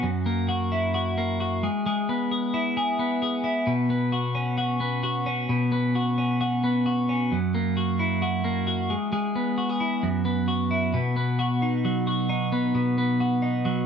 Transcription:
clean electric guitar
0.03 F#2
0.26 A#3
0.49 F#4
0.72 E4
0.94 F#4
1.18 A#3
1.40 F#4
1.63 G#3
1.86 G#3
2.09 B3
2.32 G#4
2.54 E4
2.77 G#4
2.99 B3
3.22 G#4
3.44 E4
3.67 B2
3.90 B3
4.12 F#4
4.35 C#4
4.58 F#4
4.80 B3
5.03 F#4
5.26 C#4
5.49 B2
5.72 B3
5.95 F#4
6.18 C#4
6.41 F#4
6.64 B3
6.86 F#4
7.09 C#4
7.32 F#2
7.55 A#3
7.77 F#4
7.99 E4
8.22 F#4
8.44 A#3
8.67 F#4
8.90 G#3
9.13 G#3
9.36 B3
9.58 F#4
9.70 G#4
9.80 E4
10.03 F#2
10.25 B3
10.48 F#4
10.71 E4
10.94 B2
11.16 B3
11.39 F#4
11.62 D#4
11.85 F#3
12.07 F#4
12.29 D#4
12.52 B3
12.75 B2
12.98 B3
13.20 F#4
13.42 D#4
13.65 F#3

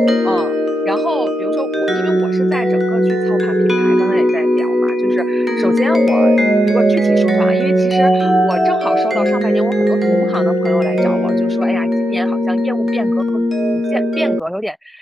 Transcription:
vibraphone
Already playing: A#3 C#4 G#4 A#4 C5 C#5
0.08 D#4 F4 G4 A#4
0.38 D#5
0.68 D#4
0.97 D#5
1.27 D#4
1.57 D#5
1.74 G4
1.88 F#3 E4 F#4 A4
2.20 F#4
2.52 F#3 B4
2.81 F#4
3.10 F#3 A4
3.40 F#4 G#4
3.70 B3 D#4 F#4 G#4
3.99 B4
4.29 B3
4.58 B4
4.89 B3
5.18 B4
5.47 A#3 D#4 G#4 A#4
5.77 A#4 C5
5.95 C#5
6.08 A#3 D#5
6.38 G#3 F#4 G#4
6.67 G#4 C#5
6.97 G#3 B4
7.28 F#3 F#4 A4 C#5
7.61 F#4
7.91 F#3 F#5
8.20 E4 G4 A4
8.51 E5
8.81 E4 D5
9.11 G#3 F#4 C5
9.26 G#4
9.41 G#4 A#4
9.72 G#3 G#4
9.87 A#4
10.02 F#3 F4 A#4 C5
10.34 F#4 A#4
10.65 F#3 C5
10.82 D#5
10.98 A#3 F4 G4 C#5
11.29 A#4
11.61 A#3
11.92 A#4
12.26 A#3
12.58 A#4
12.88 A#3 A#4
13.20 F4
13.51 G#4 D#5
13.84 G4
14.13 F4 C#5

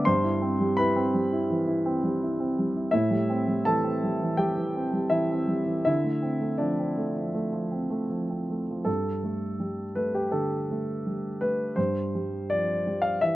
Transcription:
grand piano
0.05 G2 C5 C6
0.24 E4
0.42 C4
0.60 G3
0.77 E4 B4 B5
0.96 C4
1.14 G3
1.32 E4
1.50 E3
1.67 E4
1.86 C4
2.03 G3
2.22 E4
2.40 C4
2.59 G3
2.76 E4
2.91 A2 E4 E5
3.11 G3
3.29 C4
3.48 G3
3.65 E3 A4 A5
3.84 C4
4.04 G3
4.21 E3
4.37 G3 G4 G5
4.57 E3
4.76 C4
4.93 G3
5.10 E3 E4 E5
5.31 C4
5.48 G3
5.66 E3
5.85 D3 E4 E5
6.04 A3
6.22 C4
6.41 A3
6.58 F3 D4 D5
6.79 C4
6.98 A3
7.16 F3
7.35 A3
7.53 F3
7.71 C4
7.90 A3
8.10 F3
8.29 C4
8.50 A3
8.71 F3
8.85 G2 A4
9.24 A3
9.60 G3
9.95 A3 B4
10.15 G4
10.32 D3 A4
10.71 A3
11.07 G3
11.41 A3 B4
11.76 G2 C5
12.15 G3
12.50 F3 D5
12.87 G3
13.02 F5
13.21 E3 E5

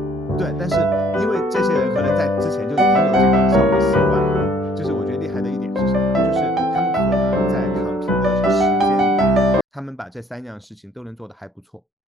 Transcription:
grand piano
Already playing: D2 D4 G4 A4 D5
0.29 D2 A3 D4 F#4
0.71 G2 B4 E5
0.92 B4 D5
1.14 B3 G4 B4
1.35 F#4 A4
1.55 G3 B3 G4 B4
1.76 A4 C5
1.96 G2 D5
2.04 C5 D5
2.09 B4
2.37 B3 G4
2.78 G3 B3 G4 D5 F#5
2.95 C5 E5
3.14 C2 G3 C4 G4 C5 F#5
3.33 C5 E5
3.52 C#2 G3 A#3 E4 A#4 C#5
3.72 G4 A#4
3.93 D2 F#3 A3 D4 G4 B4
4.15 F#4 A4
4.35 G2 D4 A4
4.84 B3 D4 G4
5.34 G3 B3 D4
5.76 C2 C5
5.94 D5
6.15 E3 C4 A4 E5
6.36 F#5
6.57 E3 C4 A4 G5
6.75 F#5
6.94 C2 E5
7.12 D5
7.33 F#3 D4 A4 C5
7.74 F#3 D4 A4
8.08 B1 B4
8.24 D5
8.44 G3 D4 G4 E5
8.60 F#5
8.80 G3 D4 G4 G5
8.99 F#5
9.19 C2 E5
9.36 D5
9.54 G3 E4 G4 C5

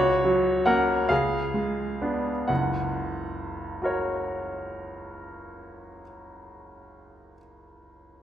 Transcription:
grand piano
Already playing: C#2 F#4 C#5
0.24 F#3
0.66 A#3 C#4 A#4 F#5
1.09 C#2 G#4 F5
1.54 G#3
2.02 B3 D4
2.48 F#1 C#2 F#5
3.82 F#4 A#4 C#5

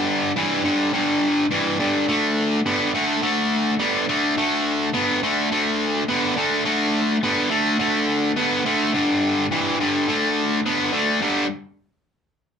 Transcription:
distorted electric guitar
Already playing: G2 D3
0.36 G2 E3
0.64 G2 D3
0.93 G2 D3
1.51 G2 E3
1.80 G2 D3
2.08 D3 A3
2.66 D3 B3
2.94 D3 A3
3.23 D3 A3
3.80 D3 B3
4.09 D3 A3
4.37 D3 A3
4.93 D3 B3
5.23 D3 A3
5.52 D3 A3
6.08 D3 B3
6.37 D3 A3
6.65 D3 A3
7.23 D3 B3
7.50 D3 A3
7.79 D3 A3
8.36 D3 B3
8.65 D3 A3
8.94 G2 D3
9.51 G2 E3
9.80 G2 D3
10.08 D3 A3
10.66 D3 B3
10.93 D3 A3
11.21 G2 D3 G3

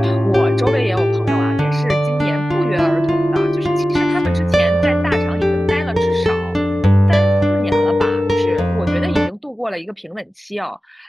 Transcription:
nylon-string guitar
Already playing: A2 C#4 G4
0.04 F4
0.34 G4
0.67 A4
0.97 G4
1.27 C#4
1.59 D3
1.90 D5
2.20 D4
2.50 F4
2.79 E4
3.09 F4
3.36 G4
3.65 F4
3.95 D4
4.25 F2
4.54 D5
4.83 D4
5.12 A4
5.42 G4
5.69 A4
5.96 A#4
6.26 A4
6.55 D4
6.84 G2
7.13 D5
7.42 D4
7.72 A#4
8.01 A4
8.30 A#4
8.58 F2
8.87 D4
9.16 D4 A4

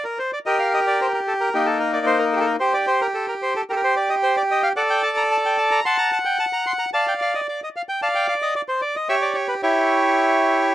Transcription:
bandoneon
0.04 A#4
0.19 C5
0.33 D5
0.46 G4 A#4 D#5
0.59 F5
0.74 D#5
0.87 D5
1.01 C5
1.14 A#4
1.28 A4
1.41 A#4
1.54 A#3 D#4 G4
1.66 A4
1.80 A#4
1.93 D5
2.06 C5
2.19 A#4
2.36 G4
2.40 A4
2.47 A#4
2.60 G4 C5
2.74 D5
2.87 C5
3.01 A#4
3.14 A4
3.28 A#4
3.42 C5
3.56 A4
3.70 G4 A4 A#4
3.76 A#4
3.84 C5
3.97 D5
4.10 D#5
4.23 C5
4.37 D5
4.51 D#5
4.63 F5
4.76 A4 D5 F#5
4.90 G5
5.03 A5
5.17 A#5
5.31 A5
5.46 G5
5.58 A5
5.71 A#5
5.85 F#5 A5 C6
5.98 A#5
6.13 A5
6.25 G5
6.40 A5
6.53 A#5
6.67 C6
6.79 A#5
6.93 D5 F5 A5
7.08 G5
7.22 F5
7.35 D#5
7.49 D5
7.64 D#5
7.76 F5
7.89 G5
8.02 D5 F5 A5
8.15 G5
8.28 F5
8.42 D#5
8.56 D5
8.68 C5
8.82 D5
8.96 D#5
9.09 G4 C#5 E5
9.22 D5
9.34 C#5
9.48 B4
9.63 E4 G4 C#5

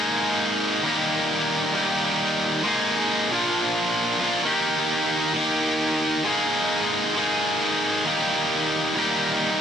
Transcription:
distorted electric guitar
Already playing: G#3 A#3 D#4 G#4
0.83 D#3 G3 A#3 D#4 G4
1.73 D#3 G3 A#3 D#4 G4
2.63 G#3 A#3 D#4
2.67 G#4
3.30 A#2 F3 A#3 D4 F4
4.21 F3 A#3 D4 F4
4.25 A#2
4.43 D#3 A#3 D#4
4.47 G4
5.34 D#3 A#3 D#4 G4
6.25 G#3 A#3 D#4 G#4
7.15 G#3 A#3 D#4 G#4
8.05 D#3 G3 A#3 D#4 G4
8.95 D#3 G3 A#3 D#4 G4

